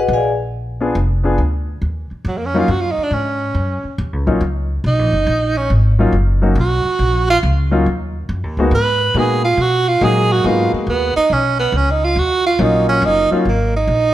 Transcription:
Already playing: F#5
0.00 F#4 B4 D#5
0.08 A#1
0.13 G#4 D5 F5 G#5
0.81 B3 D4 F4 G#4
0.95 F1
1.24 B3 D4 F4 G#4
1.38 D2
1.82 D#2
2.11 muted upright bass stroke
2.25 F2 F#3
2.37 A#3
2.46 C#4
2.54 F#3 A#3 C#4 D#4 F4
2.59 F4
2.68 F#2 F#4
2.81 F4
2.91 D#4
2.98 muted upright bass stroke
3.03 D4
3.11 G#2 C#4
3.55 F#2
3.84 muted upright bass stroke
3.98 D#2
4.13 C#2
4.27 A#1 F#3 A#3 C#4 D#4 F4
4.41 C#2
4.84 B1 D#4
4.99 A#1
5.12 F#1
5.27 A#1
5.57 C#4
5.70 G#1
5.99 F#3 A#3 C#4 D#4 F4
6.12 F#1
6.42 F#3 A#3 C#4 D#4 F#4
6.55 B1
6.60 F#4
6.85 muted upright bass stroke
6.99 A#1
7.30 F4
7.43 C#2
7.71 F#3 A#3 C#4 D#4 F4
7.86 D#2
8.29 F#2
8.43 D#2
8.57 C#2 G#3 A#3 B3 D#4 F#4
8.71 G#2 B4
9.14 A#2 G#3 A#3 B3 D#4 F#4 G#4
9.45 F4
9.57 B2
9.61 F#4
9.88 F4
10.01 A#2 F#3 G#3 A#3 D#4 F#4 G#4
10.32 F#4
10.44 G#2 G#3 A#3 B3 D#4 F4 F#4
10.73 G#3, muted upright bass stroke
10.87 D#2 B3
11.16 D#4, muted upright bass stroke
11.30 B1 C#4
11.59 B3
11.72 C#2
11.77 C#4
11.91 D#4
12.05 F4
12.16 D#2 F#4
12.46 F4
12.59 A#1 F#3 A#3 C#4 D#4 F4
12.89 C#4
13.02 F#1 D#4
13.31 F#3 A#3 C#4 D#4 F4, muted upright bass stroke
13.45 G#1 A#3
13.76 D#4
13.87 A#1

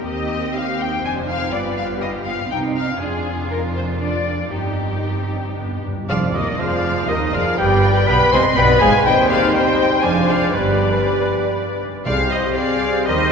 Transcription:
Already playing: G4
0.06 D#2 C4 G4 D#5
0.55 F5
0.80 G5
1.03 F1 F2 C4 D4 C5 G#5
1.28 D#4 F5
1.52 G1 G2 B3 F4 B4 D5
1.77 F5
2.01 G4 D#5
2.26 F5
2.50 C2 C3 C4 D#4 G5
2.75 F5
3.00 F1 F2 D4 F4 G#4
3.50 A#4
3.76 C5
4.00 D4 D5
4.52 G1 G2 C4 D#4 G4
5.57 G1 G2 B3 D4
5.65 G2
5.72 G2
5.81 G2
5.88 G2
5.96 G2
6.08 F1 F2 C3 F3 F4 G#4 D5 F5
6.34 D#2 D#3 D#4 G4 C5 D#5
6.59 F1 F2 F3 F4 G#4 C5 D5 F5
7.08 D#2 D#3 D#4 G4 A#4 D#5
7.33 F1 F2 F3 F4 G#4 D5 F5
7.58 G1 G2 G3 G4 B4 D5 G5
8.07 B1 B2 B3 B4 D5 G5 B5
8.32 C2 C3 C4 C5 D#5 G#5 C6
8.57 B1 B2 B3 B4 D5 G5 B5
8.81 G#1 G#2 G#3 G#4 C5 F5 G#5
9.05 D#2 D#3 G3 C4 D#4 C5 D#5 G5
9.29 G#4 D5 F5
9.54 C4 D#4 C5 D#5 G5
10.03 F1 F2 F3 G#3 D4 C5 D5 F5 G#5
10.29 G#4 D5 F5
10.53 G1 G2 G3 B3 G4 B4 D5
12.06 C2 C3 G3 C4 G#4 C5 D5 F5
12.32 G4 C5 D#5
12.56 G4 G#4 D5 F5
13.06 D#2 D#3 G3 D#4 G4 A#4 C5 D#5

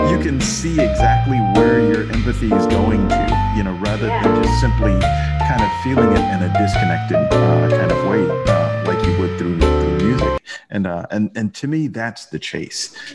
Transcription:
Already playing: D#2 A#3 D4 D#4 G4
0.00 C5
0.40 C2, snare, hi-hat pedal, ride
0.78 D#5, kick, ride
0.98 A#1 G5
1.55 A1 A#3 D4 D#4 A#4, hi-hat pedal, ride
1.94 ride
2.13 G1, ride
2.51 A#3 D4 F4 A4, muted upright bass stroke
2.69 F1, hi-hat pedal, ride
3.10 F5, ride
3.27 G1, ride
3.32 A5
3.66 muted upright bass stroke
3.85 A1, hi-hat pedal, ride
4.23 A#3 D4 F4 A4, ride
4.43 A#1 A#5, ride
4.82 D5
5.01 D2 F5, hi-hat pedal, ride
5.39 A5, ride
5.57 F2 A#5, ride
5.97 A#3 D4 F4 A4 A5
6.15 G2 G5, hi-hat pedal, ride
6.55 F5, ride
6.73 A2 F#5, ride
7.14 D#5
7.30 A#2 C4 D4 F#4 A4 D5, hi-hat pedal, ride
7.70 C#5, ride
7.88 C3 C5, ride
8.11 A#4
8.30 C5
8.45 A2 D5, hi-hat pedal, ride
8.85 A4, ride
9.03 F#2, ride
9.60 D2 C4 D4 F#4 A4, hi-hat pedal, ride
9.99 ride
10.17 C2, ride
10.21 C5

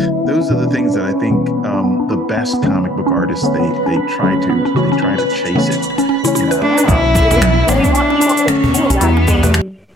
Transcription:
Already playing: D3 F#3 E4 B4
0.00 A3 C#4
0.25 B3
0.41 C#4, shaker
0.49 B2 E3 G3 D4 F#4, shaker
0.53 B3
0.67 C#4, shaker
0.78 D4
0.94 B4, shaker
1.05 C#4, shaker
1.20 shaker
1.29 B2 E3 G3 B3
1.33 B3
1.47 shaker
1.58 B3, shaker
1.73 D4, shaker
1.84 B3
1.99 D4, shaker
2.11 E4, shaker
2.27 shaker
2.37 B3
2.53 B3, shaker
2.62 D3 F#3 A3 B3 C#4, shaker
2.80 shaker
3.06 C#4, shaker
3.17 F#3, shaker
3.33 shaker
3.41 D3 F#3 A3 B3 C#4
3.59 B3, shaker
3.71 shaker
3.86 C#4, shaker
3.96 D4
4.13 shaker
4.22 D3 F#3 A3 C#4, shaker
4.40 shaker
4.50 B3
4.65 C#4, shaker
4.74 C#3 E3 A3 C#4 F#4, shaker
4.92 C#4, shaker
5.02 C#4
5.18 B4, shaker
5.30 shaker
5.46 shaker
5.54 C#3 E3 A3 B3 C#4
5.72 shaker
5.83 shaker
5.98 C#4, shaker
6.09 C#4
6.23 C#3 E3 A3 C#4 E4, shaker
6.35 E4, shaker
6.51 B4, shaker
6.62 A3 D4
6.78 B4, shaker
6.87 B1 D3 F#3 A3 B3 C#4 E4, kick, open hi-hat, shaker
7.15 kick, cajon slap, shaker
7.31 C#4, cajon bass, cajon slap, open hi-hat, shaker
7.41 F#3, finger snap, open hi-hat, shaker
7.66 A1 D3 F#3 A3 B3 D4 C#5, cajon slap, open hi-hat, shaker
7.84 B3, kick, open hi-hat, shaker
7.95 D4, open hi-hat, shaker
8.10 C#4
8.21 D4, open hi-hat, shaker
8.29 open hi-hat
8.37 open hi-hat, shaker
8.47 D3 F#3 A3 C#4, finger snap, open hi-hat, shaker
8.64 cajon bass
8.74 B3, open hi-hat, shaker
8.90 B1 C#4, open hi-hat, shaker
8.99 E2 E3 G3 B3 F#4, open hi-hat, shaker
9.03 E4
9.17 C#4
9.27 D4, kick, cajon slap, open hi-hat, shaker
9.43 A3 B4, cajon bass, open hi-hat, shaker
9.54 finger snap, open hi-hat, shaker

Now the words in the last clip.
those are the things that I think um, the best comic book artists they they try to they try to chase it. You know, yeah. Um, and, well, we and, want people to feel that same